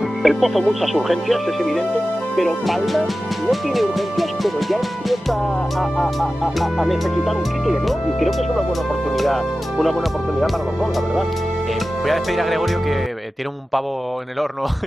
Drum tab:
HH |------------|------------|x-x-x-x-x-x-|x-x-x-x-x-x-|
SD |------------|oooooooooooo|------r-----|------r-----|
BD |------------|------------|o-----------|o---------o-|

HH |x-x-x-x-x-x-|
SD |------r-----|
BD |o-----------|